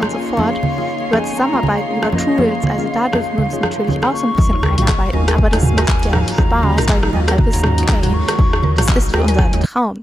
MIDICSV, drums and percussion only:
0, 0, Header, 1, 2, 480
1, 0, Start_track
1, 0, Tempo, 500000
1, 368, Time_signature, 4, 2, 24, 8
1, 9270, End_track
2, 0, Start_track
2, 0, Title_t, "Drums"
2, 20, Note_on_c, 9, 62, 45
2, 25, Note_on_c, 9, 37, 85
2, 116, Note_off_c, 9, 62, 0
2, 121, Note_off_c, 9, 37, 0
2, 357, Note_on_c, 9, 62, 50
2, 370, Note_on_c, 9, 63, 91
2, 453, Note_off_c, 9, 62, 0
2, 466, Note_off_c, 9, 63, 0
2, 604, Note_on_c, 9, 64, 85
2, 700, Note_off_c, 9, 64, 0
2, 748, Note_on_c, 9, 62, 38
2, 844, Note_off_c, 9, 62, 0
2, 1084, Note_on_c, 9, 62, 48
2, 1086, Note_on_c, 9, 37, 74
2, 1087, Note_on_c, 9, 63, 56
2, 1180, Note_off_c, 9, 62, 0
2, 1182, Note_off_c, 9, 37, 0
2, 1183, Note_off_c, 9, 63, 0
2, 1473, Note_on_c, 9, 62, 36
2, 1566, Note_on_c, 9, 64, 89
2, 1569, Note_off_c, 9, 62, 0
2, 1662, Note_off_c, 9, 64, 0
2, 1944, Note_on_c, 9, 37, 82
2, 1944, Note_on_c, 9, 62, 51
2, 2040, Note_off_c, 9, 37, 0
2, 2040, Note_off_c, 9, 62, 0
2, 2040, Note_on_c, 9, 63, 102
2, 2136, Note_off_c, 9, 63, 0
2, 2283, Note_on_c, 9, 62, 57
2, 2286, Note_on_c, 9, 63, 93
2, 2379, Note_off_c, 9, 62, 0
2, 2382, Note_off_c, 9, 63, 0
2, 2526, Note_on_c, 9, 64, 96
2, 2622, Note_off_c, 9, 64, 0
2, 2669, Note_on_c, 9, 62, 37
2, 2765, Note_off_c, 9, 62, 0
2, 3006, Note_on_c, 9, 37, 77
2, 3006, Note_on_c, 9, 63, 58
2, 3007, Note_on_c, 9, 62, 57
2, 3102, Note_off_c, 9, 37, 0
2, 3102, Note_off_c, 9, 63, 0
2, 3103, Note_off_c, 9, 62, 0
2, 3243, Note_on_c, 9, 64, 87
2, 3339, Note_off_c, 9, 64, 0
2, 3387, Note_on_c, 9, 62, 41
2, 3483, Note_off_c, 9, 62, 0
2, 3487, Note_on_c, 9, 37, 78
2, 3490, Note_on_c, 9, 63, 59
2, 3583, Note_off_c, 9, 37, 0
2, 3586, Note_off_c, 9, 63, 0
2, 3722, Note_on_c, 9, 63, 58
2, 3727, Note_on_c, 9, 64, 87
2, 3818, Note_off_c, 9, 63, 0
2, 3823, Note_off_c, 9, 64, 0
2, 3857, Note_on_c, 9, 62, 52
2, 3865, Note_on_c, 9, 37, 86
2, 3953, Note_off_c, 9, 62, 0
2, 3961, Note_off_c, 9, 37, 0
2, 4202, Note_on_c, 9, 62, 56
2, 4207, Note_on_c, 9, 36, 121
2, 4207, Note_on_c, 9, 63, 87
2, 4298, Note_off_c, 9, 62, 0
2, 4303, Note_off_c, 9, 36, 0
2, 4303, Note_off_c, 9, 63, 0
2, 4443, Note_on_c, 9, 64, 102
2, 4446, Note_on_c, 9, 37, 95
2, 4539, Note_off_c, 9, 64, 0
2, 4542, Note_off_c, 9, 37, 0
2, 4587, Note_on_c, 9, 62, 41
2, 4588, Note_on_c, 9, 42, 60
2, 4588, Note_on_c, 9, 45, 80
2, 4683, Note_off_c, 9, 62, 0
2, 4684, Note_off_c, 9, 42, 0
2, 4684, Note_off_c, 9, 45, 0
2, 4687, Note_on_c, 9, 37, 78
2, 4687, Note_on_c, 9, 39, 108
2, 4688, Note_on_c, 9, 36, 123
2, 4783, Note_off_c, 9, 37, 0
2, 4783, Note_off_c, 9, 39, 0
2, 4784, Note_off_c, 9, 36, 0
2, 4925, Note_on_c, 9, 62, 55
2, 4928, Note_on_c, 9, 63, 70
2, 5021, Note_off_c, 9, 62, 0
2, 5024, Note_off_c, 9, 63, 0
2, 5068, Note_on_c, 9, 37, 94
2, 5068, Note_on_c, 9, 42, 60
2, 5164, Note_off_c, 9, 37, 0
2, 5164, Note_off_c, 9, 42, 0
2, 5168, Note_on_c, 9, 36, 119
2, 5264, Note_off_c, 9, 36, 0
2, 5304, Note_on_c, 9, 62, 40
2, 5309, Note_on_c, 9, 37, 82
2, 5309, Note_on_c, 9, 42, 47
2, 5398, Note_on_c, 9, 64, 97
2, 5400, Note_off_c, 9, 62, 0
2, 5405, Note_off_c, 9, 37, 0
2, 5405, Note_off_c, 9, 42, 0
2, 5407, Note_on_c, 9, 45, 94
2, 5494, Note_off_c, 9, 64, 0
2, 5503, Note_off_c, 9, 45, 0
2, 5547, Note_on_c, 9, 37, 96
2, 5547, Note_on_c, 9, 42, 61
2, 5643, Note_off_c, 9, 37, 0
2, 5643, Note_off_c, 9, 42, 0
2, 5647, Note_on_c, 9, 36, 122
2, 5648, Note_on_c, 9, 39, 106
2, 5743, Note_off_c, 9, 36, 0
2, 5744, Note_off_c, 9, 39, 0
2, 5780, Note_on_c, 9, 62, 51
2, 5787, Note_on_c, 9, 42, 47
2, 5876, Note_off_c, 9, 62, 0
2, 5883, Note_off_c, 9, 42, 0
2, 5885, Note_on_c, 9, 37, 93
2, 5885, Note_on_c, 9, 45, 81
2, 5888, Note_on_c, 9, 63, 108
2, 5981, Note_off_c, 9, 37, 0
2, 5981, Note_off_c, 9, 45, 0
2, 5984, Note_off_c, 9, 63, 0
2, 6026, Note_on_c, 9, 42, 59
2, 6122, Note_off_c, 9, 42, 0
2, 6125, Note_on_c, 9, 63, 106
2, 6126, Note_on_c, 9, 37, 85
2, 6128, Note_on_c, 9, 36, 127
2, 6133, Note_on_c, 9, 62, 52
2, 6221, Note_off_c, 9, 63, 0
2, 6222, Note_off_c, 9, 37, 0
2, 6224, Note_off_c, 9, 36, 0
2, 6229, Note_off_c, 9, 62, 0
2, 6366, Note_on_c, 9, 64, 90
2, 6462, Note_off_c, 9, 64, 0
2, 6502, Note_on_c, 9, 62, 39
2, 6510, Note_on_c, 9, 37, 96
2, 6510, Note_on_c, 9, 42, 58
2, 6510, Note_on_c, 9, 45, 78
2, 6598, Note_off_c, 9, 62, 0
2, 6606, Note_off_c, 9, 37, 0
2, 6606, Note_off_c, 9, 42, 0
2, 6606, Note_off_c, 9, 45, 0
2, 6608, Note_on_c, 9, 36, 126
2, 6610, Note_on_c, 9, 39, 104
2, 6704, Note_off_c, 9, 36, 0
2, 6706, Note_off_c, 9, 39, 0
2, 6749, Note_on_c, 9, 37, 83
2, 6844, Note_on_c, 9, 62, 56
2, 6845, Note_off_c, 9, 37, 0
2, 6845, Note_on_c, 9, 63, 74
2, 6940, Note_off_c, 9, 62, 0
2, 6941, Note_off_c, 9, 63, 0
2, 6989, Note_on_c, 9, 37, 98
2, 6989, Note_on_c, 9, 42, 59
2, 7085, Note_off_c, 9, 37, 0
2, 7085, Note_off_c, 9, 42, 0
2, 7089, Note_on_c, 9, 36, 124
2, 7092, Note_on_c, 9, 64, 107
2, 7185, Note_off_c, 9, 36, 0
2, 7188, Note_off_c, 9, 64, 0
2, 7225, Note_on_c, 9, 62, 41
2, 7231, Note_on_c, 9, 42, 47
2, 7321, Note_off_c, 9, 62, 0
2, 7327, Note_off_c, 9, 42, 0
2, 7330, Note_on_c, 9, 37, 96
2, 7330, Note_on_c, 9, 45, 93
2, 7426, Note_off_c, 9, 37, 0
2, 7426, Note_off_c, 9, 45, 0
2, 7469, Note_on_c, 9, 42, 62
2, 7565, Note_off_c, 9, 42, 0
2, 7569, Note_on_c, 9, 36, 127
2, 7570, Note_on_c, 9, 37, 86
2, 7570, Note_on_c, 9, 39, 107
2, 7575, Note_on_c, 9, 63, 75
2, 7665, Note_off_c, 9, 36, 0
2, 7666, Note_off_c, 9, 37, 0
2, 7666, Note_off_c, 9, 39, 0
2, 7671, Note_off_c, 9, 63, 0
2, 7706, Note_on_c, 9, 62, 54
2, 7712, Note_on_c, 9, 42, 47
2, 7712, Note_on_c, 9, 45, 77
2, 7802, Note_off_c, 9, 62, 0
2, 7808, Note_off_c, 9, 42, 0
2, 7808, Note_off_c, 9, 45, 0
2, 7953, Note_on_c, 9, 37, 100
2, 7953, Note_on_c, 9, 42, 59
2, 8049, Note_off_c, 9, 37, 0
2, 8049, Note_off_c, 9, 42, 0
2, 8050, Note_on_c, 9, 36, 127
2, 8051, Note_on_c, 9, 63, 106
2, 8058, Note_on_c, 9, 62, 52
2, 8146, Note_off_c, 9, 36, 0
2, 8147, Note_off_c, 9, 63, 0
2, 8154, Note_off_c, 9, 62, 0
2, 8191, Note_on_c, 9, 37, 87
2, 8282, Note_on_c, 9, 64, 99
2, 8287, Note_off_c, 9, 37, 0
2, 8378, Note_off_c, 9, 64, 0
2, 8431, Note_on_c, 9, 37, 101
2, 8431, Note_on_c, 9, 42, 58
2, 8431, Note_on_c, 9, 45, 77
2, 8431, Note_on_c, 9, 62, 36
2, 8527, Note_off_c, 9, 37, 0
2, 8527, Note_off_c, 9, 42, 0
2, 8527, Note_off_c, 9, 45, 0
2, 8527, Note_off_c, 9, 62, 0
2, 8530, Note_on_c, 9, 36, 127
2, 8531, Note_on_c, 9, 39, 98
2, 8626, Note_off_c, 9, 36, 0
2, 8627, Note_off_c, 9, 39, 0
2, 8770, Note_on_c, 9, 63, 75
2, 8771, Note_on_c, 9, 37, 101
2, 8774, Note_on_c, 9, 62, 54
2, 8866, Note_off_c, 9, 63, 0
2, 8867, Note_off_c, 9, 37, 0
2, 8870, Note_off_c, 9, 62, 0
2, 8909, Note_on_c, 9, 42, 58
2, 9005, Note_off_c, 9, 42, 0
2, 9010, Note_on_c, 9, 36, 127
2, 9010, Note_on_c, 9, 37, 82
2, 9106, Note_off_c, 9, 36, 0
2, 9106, Note_off_c, 9, 37, 0
2, 9149, Note_on_c, 9, 42, 46
2, 9158, Note_on_c, 9, 62, 40
2, 9245, Note_off_c, 9, 42, 0
2, 9254, Note_off_c, 9, 62, 0
2, 9270, End_track
0, 0, End_of_file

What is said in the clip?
und so fort über Zusammenarbeiten, über Tools. Also da dürfen wir uns natürlich auch so ein bisschen einarbeiten, aber das macht ja Spaß, weil wir nachher wissen, okay, das ist für unseren Traum,